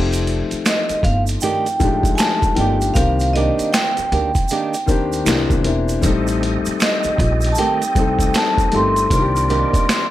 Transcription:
Already playing: F1 F3 A3 C4 D#4 G4
0.13 closed hi-hat, shaker
0.27 closed hi-hat
0.51 muted upright bass stroke, closed hi-hat, shaker
0.66 D#5, finger snap, snare, closed hi-hat, shaker
0.89 muted upright bass stroke, closed hi-hat, shaker
1.03 G1 F5, kick, closed hi-hat
1.27 closed hi-hat, shaker
1.41 D#3 A3 D4 G4 G5, closed hi-hat, shaker
1.66 closed hi-hat, shaker
1.80 A1 F3 G#3 D4 D#4, kick, closed hi-hat, shaker
1.84 A3 G4
2.03 kick, closed hi-hat, shaker
2.15 G#5 A5, finger snap, closed hi-hat, shaker
2.20 finger snap, snare
2.42 kick, closed hi-hat, shaker
2.55 G1 D#3 F3 A3 D4 G5, closed hi-hat
2.59 A3 D#4 G4
2.81 closed hi-hat, shaker
2.94 C2 D#3 A#3 C4 F5, kick, closed hi-hat, shaker
2.99 G4
3.20 closed hi-hat, shaker
3.33 D#3 A#3 D4 G4 D#5, closed hi-hat
3.59 muted upright bass stroke, closed hi-hat, shaker
3.73 G5, finger snap, snare, closed hi-hat, shaker
3.97 muted upright bass stroke, closed hi-hat, shaker
4.12 D2 D#3 A#3 D4 G4, closed hi-hat
4.35 kick, closed hi-hat, shaker
4.48 D#3 A#3 D4 G4, closed hi-hat, shaker
4.74 closed hi-hat, shaker
4.86 D#2 D#3 A#3 C4 D4, kick, closed hi-hat, shaker
4.91 G4
5.13 closed hi-hat, shaker
5.25 C2 E3 A#3 C4, finger snap, snare, closed hi-hat, shaker
5.28 D4 G4, finger snap
5.50 C2, kick, closed hi-hat, shaker
5.63 E1 E3 A#3 C4 D4, closed hi-hat
5.68 E4
5.89 closed hi-hat, shaker
6.01 A1 G3 A3 C4 D#4 G4 A4 D#5, kick, closed hi-hat, shaker
6.06 A4
6.27 closed hi-hat, shaker
6.43 closed hi-hat
6.66 muted upright bass stroke, closed hi-hat, shaker
6.80 D#5, finger snap, snare, shaker
6.82 finger snap, closed hi-hat
7.03 muted upright bass stroke, closed hi-hat, shaker
7.18 A#1, kick, closed hi-hat
7.41 closed hi-hat, shaker
7.52 A5, shaker
7.58 D#3 A3 C4 G4 G5, closed hi-hat
7.82 closed hi-hat, shaker
7.95 C2 G3 A3 C4 D#4, kick, closed hi-hat, shaker
8.00 A4
8.19 kick, closed hi-hat, shaker
8.34 finger snap, snare, closed hi-hat, shaker
8.36 A5, finger snap
8.58 kick, closed hi-hat, shaker
8.71 G1 D#3 G3 A3 C4 D#4 G4, closed hi-hat
8.76 A4 C6
8.96 closed hi-hat, shaker
9.10 C2 D#3 A#3 C4 D4 A#4 D5, kick, closed hi-hat, shaker
9.15 F4
9.21 G4
9.36 closed hi-hat, shaker
9.49 D#3 A#3 D4 G4, closed hi-hat
9.74 muted upright bass stroke, kick, closed hi-hat, shaker
9.89 finger snap, snare, closed hi-hat, shaker

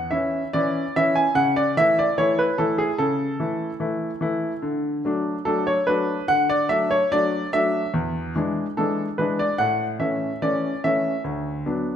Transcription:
Already playing: F#5
0.11 E3 C#4 E4 E5
0.53 E3 C#4 E4 D5
0.96 E3 C#4 E4 E5
1.15 G#5
1.35 C#3 F#5
1.56 D5
1.77 E3 A3 E4 E5
1.99 D5
2.18 E3 A3 E4 C#5
2.39 B4
2.58 E3 A3 E4 A4
2.78 G#4
2.98 C#3 A4
3.40 E3 A3 E4
3.80 E3 A3 E4
4.21 E3 A3 E4
4.62 D3
5.05 F#3 A3 D4
5.45 F#3 A3 D4 A4
5.67 C#5
5.87 F#3 A3 D4 B4
6.28 D3 F#5
6.50 D5
6.69 F#3 A3 D4 E5
6.91 C#5
7.12 F#3 A3 D4 D5
7.53 F#3 A3 D4 E5
7.94 E2
8.36 E3 G#3 D4
8.77 E3 G#3 D4 A4
9.18 E3 G#3 D4 B4
9.39 D5
9.58 A2 F#5
9.99 E3 A3 C#4 E5
10.42 E3 A3 C#4 D5
10.84 E3 A3 C#4 E5
11.24 D2
11.66 F#3 B3 D4

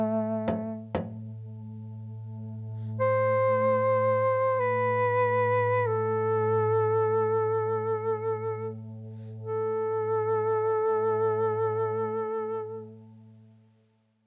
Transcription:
Already playing: A2 A3
0.48 frame drum
0.95 frame drum
1.99 A2
3.00 C5
4.60 B4
5.87 A4
9.43 A2 A4

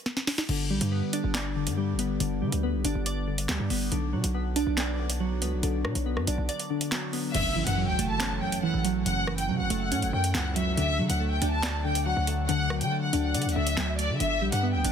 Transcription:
0.06 snare
0.17 snare
0.27 snare, open hi-hat
0.38 snare
0.49 G1 D3, crash
0.70 B1 G3
0.81 G2, closed hi-hat
0.92 B3
1.13 D4, closed hi-hat
1.24 G1
1.35 D5, snare, clap, closed hi-hat
1.56 D3
1.67 G2, closed hi-hat
1.78 G3
1.93 G1
1.99 B3, closed hi-hat
2.20 G1 D3, closed hi-hat
2.42 D3 G3
2.52 D2, closed hi-hat
2.63 B3
2.74 B1
2.84 G1 D4, closed hi-hat
2.95 G1
3.06 D5, closed hi-hat
3.27 D3
3.38 closed hi-hat
3.49 D2 G3, snare, clap
3.60 G2
3.70 G1 B3, open hi-hat
3.92 B1 D3, closed hi-hat
4.13 B2 F#3
4.24 B1, closed hi-hat
4.34 B3
4.56 D4, closed hi-hat
4.67 B1
4.77 D5, snare, clap, closed hi-hat
4.99 D3
5.10 closed hi-hat
5.20 F#3
5.42 C#2 B3, closed hi-hat
5.52 B1
5.63 B1 D3, closed hi-hat
5.85 B2 F#3, cross-stick
5.95 B1, closed hi-hat
6.06 B3
6.17 F#2, cross-stick
6.27 B1 D4, closed hi-hat
6.38 B1
6.49 D5, closed hi-hat
6.59 closed hi-hat
6.70 D3
6.81 closed hi-hat
6.92 F#3, snare, clap
7.13 B3, open hi-hat
7.35 F#1 F#2 E5, closed hi-hat, crash, impact
7.56 A1 E3
7.67 F#2 F#5, closed hi-hat
7.77 F#3
7.88 C#2 G5
7.99 F#1 A3, closed hi-hat
8.09 A5
8.20 C#4, snare, clap, closed hi-hat
8.42 F#2 G5
8.52 closed hi-hat
8.63 E3 F#5
8.74 A1
8.85 F#3, closed hi-hat
9.06 F#1 F#2 F#5, closed hi-hat
9.27 E3, cross-stick
9.38 G5, closed hi-hat
9.49 C#3 F#3
9.60 F#1 F#5
9.70 F#1 A3, closed hi-hat
9.81 F#5
9.92 A2 C#4, closed hi-hat
10.02 F#1, closed hi-hat
10.13 F#2 G5
10.24 closed hi-hat
10.34 C#2 E3 F#5, snare, clap
10.56 F#3 E5, closed hi-hat
10.77 D2 D3 E5, closed hi-hat
10.99 D3 F#3
11.09 D2 F#5, closed hi-hat
11.20 A3
11.31 G5
11.42 D2 D4, closed hi-hat
11.52 A5
11.63 D5, snare, clap, closed hi-hat
11.84 D3 G5
11.95 closed hi-hat
12.06 F#3 F#5
12.17 D2
12.27 A3, closed hi-hat
12.49 D2 D3 F#5, closed hi-hat
12.70 F#3, cross-stick
12.81 D3 G5, closed hi-hat
12.92 A3
13.03 F#5
13.13 D2 D4, closed hi-hat
13.24 F#5
13.34 D3 D5, closed hi-hat
13.42 D2, closed hi-hat
13.49 closed hi-hat
13.55 D2 D3 E5
13.67 closed hi-hat
13.77 D2 F#3, snare, clap
13.99 A3 D5, closed hi-hat
14.10 D3
14.20 G1 D3 E5, closed hi-hat
14.42 B1 G3
14.52 G2 F#5, closed hi-hat
14.63 B3
14.74 D2 G5
14.84 G1 D4, closed hi-hat

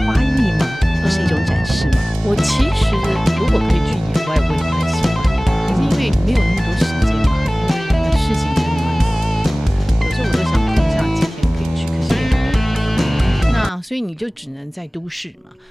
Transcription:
Already playing: A2 G5
0.15 D2 A5, kick, ride
0.37 A1 A5, ride
0.59 G5, snare, ride
0.81 E2 A5, kick, ride
0.94 snare
1.05 snare
1.26 high tom
1.37 high tom
1.48 A1, mid tom
1.69 C2, floor tom
1.81 floor tom
1.92 A1, kick, crash
2.15 ride
2.36 D2 E5, snare, ride
2.49 C5
2.59 G1 E5, kick, ride
2.72 A4, snare
2.81 A1 E5, kick, ride
2.93 C5
3.03 A1 E5, ride
3.16 A4
3.25 E2 E5, snare, ride
3.36 C5
3.48 A2 E5, kick, ride
3.61 A4
3.70 D2 A4, kick, ride
3.91 A1, ride
4.14 E5, snare, ride
4.27 C5
4.36 E2 E5, kick, ride
4.50 A4
4.58 E5, ride
4.72 C5
4.80 E5, ride
4.93 A4
5.01 A1 E5, snare, ride
5.16 C5
5.24 C2 E5, kick, ride
5.38 A4
5.47 A1 A4, kick, ride
5.68 ride
5.90 D2, snare, ride
6.13 G1, kick, ride
6.26 snare
6.35 A1 C6, kick, ride
6.56 A1 A5, ride
6.71 snare
6.79 E2 G5, snare, ride
7.02 A2 E5, kick, ride
7.24 D2 C5, kick, ride
7.46 A1 A4, ride
7.68 G4, snare, ride
7.90 E2 E4, kick, ride
8.03 snare
8.12 D2 A4, kick, ride
8.34 ride
8.56 E2, snare, ride
8.78 ride
9.00 A1, kick, crash
9.22 ride
9.44 D2, snare, ride
9.67 G1, kick, ride
9.79 snare
9.88 A1, kick, ride
10.02 C6
10.10 A1 A5, ride
10.23 G5, snare
10.32 E2 E5, snare, ride
10.46 C5
10.55 A2 A4, kick, ride
10.68 G4
10.76 D2 E4, kick, ride
10.98 A1 E4, ride
11.21 snare, ride
11.43 E2, kick, ride
11.55 snare
11.65 ride
11.87 ride
12.00 snare
12.09 A1 G5 C6, snare, ride
12.31 C2 G5 C6, kick, ride
12.53 A1 E5 A5, kick, ride
12.76 E5 A5, ride
12.97 D2 E5 G5, snare, ride
13.19 G1 E5 G5, kick, ride
13.33 snare
13.42 A1 E5, kick, ride
13.63 A1, ride

